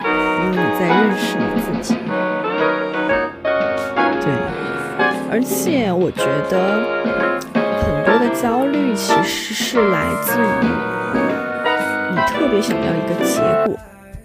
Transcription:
0.01 D#2 F#3 B3 D#4 A#4, ride
0.52 E2, hi-hat pedal, ride
0.57 F#3 B3 D#4 G#4
0.88 F#3 A#3 B3 D#4 G#4 A#4 B4 F#5, ride
0.92 D#3 A#3 B3 F#4
1.03 F#2
1.08 F#3 B3 D#4 G#4
1.21 snare
1.38 snare
1.54 G#2, snare, hi-hat pedal
1.72 snare
1.89 snare
2.06 F#2 F#3 C#4 D#4 B4, kick, crash
2.43 F#3 C#4 D#4 A#4
2.57 D#2 A#4 B4 C#5 D#5, hi-hat pedal, ride
2.93 F#3 C#4 D#4 B4, ride
3.09 C#2 A#3 D#4 F#4 C#5
3.45 C#4 F#4 A#4 D#5
3.60 G#1, hi-hat pedal, ride
3.96 F#3 G#3 A#3 C#4 D#4 F4 G#4 B4 C#5 F5 G#5, ride
4.11 F#1 F#3 C#4 F4 G#4, ride
4.47 C#3 A#3 F4 F#4, kick, crash
4.62 F1, hi-hat pedal
4.99 F#3 A3 C4 D4 G#4 C5 D5 F#5 G#5
5.13 D2, ride
5.50 F#3 A3 C4 D4 G#4
5.64 B1, snare, hi-hat pedal, ride
6.00 muted upright bass stroke, kick, ride
6.16 C#2 G#3 C#4 F4 C5, ride
6.54 G#3 C#4 F4 A#4
6.67 D#2, hi-hat pedal, ride
7.04 G#3 C#4 F4 C5, snare
7.18 F2 G#3 C4 F4 C#5, ride
7.55 C#4 G#4 C5 D#5, muted upright bass stroke, snare, ride
7.70 G#2, hi-hat pedal
8.06 G3 G#3 A3 A#3 C4 D4 E4 F4 A#4 C#5 D5 E5 A5, ride
8.21 C3 A#3 E4 G4 C5, ride
8.49 A4
8.59 G3 D4 E4 A#4
8.72 G2, hi-hat pedal, ride
9.08 G3 A3 A#3 D4 E4 A#4 D5 E5 A5, ride
9.24 E2, ride
9.60 snare
9.75 D2 A#4 D5 E5 C6, hi-hat pedal, ride
10.26 B1 A#3 D#4 F#4 C#5, ride
10.62 F#3 D#4 A#4 B4, snare, ride
10.77 A#1, hi-hat pedal
11.13 F#3 A#3 B3 C#4 D#4 F#4 C#5, snare
11.29 F#1 B3 F#4 A#4 D#5, ride
11.65 D#4 A#4 B4 D#5 F#5 A#5
11.79 G#1, hi-hat pedal, ride
12.16 C5 E5 G5 B5, snare, ride
12.31 A1 B3 E4 G4 D5, ride
12.67 A3 E4 G4 C5, snare
12.82 C2, hi-hat pedal, ride
13.18 F#3 A3 B3 C4 D4 E4 G4 D5, kick, ride
13.33 D2 C4 F#4, ride
13.37 A4 E5

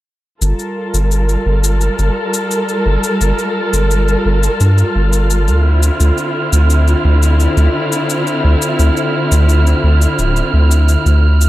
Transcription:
0.41 G1 G3 F4 A4 A#4 F6, shaker
0.59 shaker
0.94 G1, shaker
1.11 shaker
1.29 shaker
1.46 G1
1.64 shaker
1.81 shaker
1.99 G1, shaker
2.34 shaker
2.51 shaker
2.69 shaker
2.86 G1
3.03 shaker
3.21 G1, shaker
3.39 shaker
3.73 G1, shaker
3.91 shaker
4.08 shaker
4.25 G1
4.43 shaker
4.60 G2, shaker
4.78 shaker
4.95 G1
5.13 shaker
5.30 shaker
5.48 D2, shaker
5.65 D3 C4 E4
5.83 shaker
6.00 D2, shaker
6.18 shaker
6.52 D2, shaker
6.70 shaker
6.88 shaker
7.05 D2
7.23 shaker
7.40 shaker
7.57 D2, shaker
7.92 shaker
8.10 shaker
8.27 shaker
8.44 D2
8.62 shaker
8.79 D2, shaker
8.97 shaker
9.32 D2, shaker
9.49 shaker
9.67 shaker
9.84 D2
10.02 shaker
10.19 D1, shaker
10.36 shaker
10.54 D2
10.71 shaker
10.88 shaker
11.06 D2, shaker
11.41 shaker

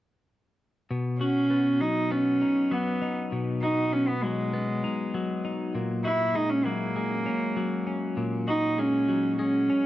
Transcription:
0.91 B2
1.21 C#4 F#4
1.50 B3
1.81 F#3 D#4
2.11 B3 C#4
2.41 D#4
2.71 F#3 B3
3.02 D#4
3.32 B2
3.63 D#4 F#4
3.93 B3 C#4
4.08 B3
4.23 F#3 G#3
4.54 B3
4.84 D#4
5.14 F#3
5.45 D#4
5.75 A#2
6.05 E4 F#4
6.35 G#3 D#4
6.50 C#4
6.65 F#3 A#3
6.96 G#3
7.26 C#4
7.57 F#3
7.87 C#4
8.17 A#2
8.48 D#4 F#4
8.78 G#3 C#4
9.09 F#3
9.39 G#3 C#4
9.70 C#4

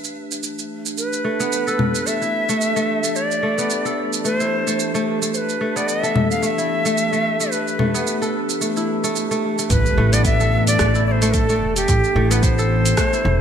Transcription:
Already playing: E3 A3 D4 G4 A5
0.04 shaker
0.32 shaker
0.43 shaker
0.59 shaker
0.86 shaker
0.98 B4, shaker
1.13 shaker
1.24 A3
1.40 B3, shaker
1.52 shaker
1.67 A4, shaker
1.79 low conga
1.95 shaker
2.06 A3 E5, shaker
2.22 E4, shaker
2.49 A3, shaker
2.61 shaker
2.76 A3, shaker
3.03 A3, shaker
3.16 D5, shaker
3.31 shaker
3.43 A3
3.58 B3, shaker
3.70 shaker
3.85 A4, shaker
4.13 shaker
4.25 A3 B4, shaker
4.40 E4 C5, shaker
4.67 A3, shaker
4.79 shaker
4.95 A3, shaker
5.22 A3, shaker
5.34 B4 C5, shaker
5.49 shaker
5.61 A3
5.76 B3 D5, shaker
5.88 E5, shaker
6.03 A4, shaker
6.16 low conga
6.31 F5, shaker
6.42 A3 F5, shaker
6.47 E5
6.58 E4, shaker
6.85 A3, shaker
6.98 shaker
7.12 A3, shaker
7.40 A3, shaker
7.52 B4, shaker
7.68 shaker
7.79 A3, low conga
7.94 B3, shaker
8.07 shaker
8.22 A4, shaker
8.50 shaker
8.61 A3, shaker
8.76 E4, shaker
9.04 A3, shaker
9.16 shaker
9.31 A3, shaker
9.58 A3, shaker
9.70 A1 B4, kick, open hi-hat, impact, shaker
9.86 shaker
9.97 A1 A3
10.13 B3 D5, open hi-hat, shaker
10.25 E5, kick, open hi-hat, shaker
10.40 A4, shaker
10.67 D5, open hi-hat, shaker
10.79 A1 A3, kick, cross-stick, open hi-hat, shaker
10.95 E4, shaker
11.07 D5
11.12 C5
11.22 A3, open hi-hat, shaker
11.34 A4, kick, open hi-hat, shaker
11.49 A3, shaker
11.61 E1
11.76 A3 G4, open hi-hat, shaker
11.88 A1, kick, open hi-hat, shaker
12.04 shaker
12.16 A1 A3
12.31 B3 B4, open hi-hat, shaker
12.43 C5, kick, open hi-hat, shaker
12.58 A4, shaker
12.86 open hi-hat, shaker
12.97 A3, kick, cross-stick, open hi-hat, shaker
13.13 E4, shaker
13.25 E1

